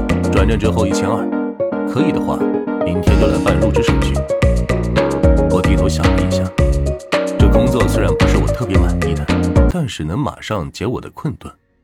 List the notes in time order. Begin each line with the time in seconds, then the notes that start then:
Already playing: G#3 B3 D4 A#4
0.09 F2, finger snap, cross-stick, low bongo, shaker
0.24 G#3 B3 D4 F4 A#4 D5, shaker
0.37 D2 D4 A#4, finger snap, kick, cross-stick, high bongo, shaker
0.51 shaker
0.64 F2 F4 D5, shaker
0.78 F4 C#5, shaker
0.91 G#3 B3 D4 A#4
1.06 D4 A#4
1.19 F4 D5
1.32 G#3 B3 D4 A#4
1.60 F4 C#5
1.72 G#3 B3 D4 A#4
1.99 G#3 B3 D4 A#4
2.14 D4 A#4
2.40 G#3 B3 D4 G#4 A#4
2.54 B3 G#4
2.67 G#3 B3 D4 A#4
2.81 D4 A#4 D#5
2.95 B3 G#4
3.07 D#2 F#3 C#4 D#4 A#4, kick, crash, shaker
3.21 B3 G#4 C#5, shaker
3.34 C#4 A#4, open hi-hat, shaker
3.48 C#2 F#3 C#4 D#4 A#4, finger snap, cross-stick, shaker
3.61 F#4 C#5, shaker
3.75 A#4, shaker
3.88 C#2 F#3 C#4 D#4 A#4, finger snap, kick, cross-stick, clap, shaker
4.02 finger snap, cross-stick, shaker
4.15 D#5, shaker
4.29 F4 C#5, shaker
4.42 A#1 F4 C#5, finger snap, kick, cross-stick, open hi-hat, shaker
4.56 shaker
4.69 A#1 F#4 D#5, finger snap, cross-stick, shaker
4.83 shaker
4.96 C#2 F#3 C#4 D#4 F4 A#4 C#5, clap, shaker
5.11 shaker
5.23 D#2 F#3 C#4 D#4 A#4 C#5, kick, shaker
5.37 B3 G#4 C#5, shaker
5.50 C#4 A#4, open hi-hat, shaker
5.64 D#2 F#3 C#4 D#4 A#4, finger snap, kick, cross-stick, shaker
5.78 F#4 C#5, shaker
5.92 shaker
6.04 F#2 F#3 C#4 D#4 A#4, finger snap, kick, cross-stick, clap, shaker
6.18 finger snap, cross-stick, shaker
6.31 F#4 C#5, shaker
6.45 shaker
6.58 C#2 F4 C#5, finger snap, kick, cross-stick, open hi-hat, shaker
6.73 shaker
6.86 F#4 D#5, shaker
7.00 shaker
7.12 F#3 C#4 D#4 A#4 D5, finger snap, cross-stick, clap, shaker
7.27 shaker
7.39 A#1 G#3 B3 D4 A#4, kick, shaker
7.53 B3 G#4 C#5, shaker
7.67 D4 A#4, open hi-hat, shaker
7.80 G#1 G#3 B3 D4 A#4, finger snap, cross-stick, shaker
7.94 F4 C#5 D5, shaker
8.08 A#4, shaker
8.20 G#1 G#3 B3 D4 F4 A#4 C#5, finger snap, kick, cross-stick, clap, shaker
8.34 finger snap, cross-stick, shaker
8.47 D5, shaker
8.61 F4 D5, shaker
8.74 F2 F4 D5, finger snap, kick, cross-stick, open hi-hat, shaker
8.89 shaker
9.02 D2 G#4 F5, finger snap, cross-stick, shaker
9.16 shaker
9.28 F2 G#3 B3 D4 F4 A#4 D5, clap, shaker
9.43 shaker
9.56 A#1 G#3 B3 D4 A#4 C#5, kick, shaker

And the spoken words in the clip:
转正之后一千二，可以的话，明天就来办入职手续。我低头想了一下，这工作虽然不是我特别满意的，但是能马上解我的困顿，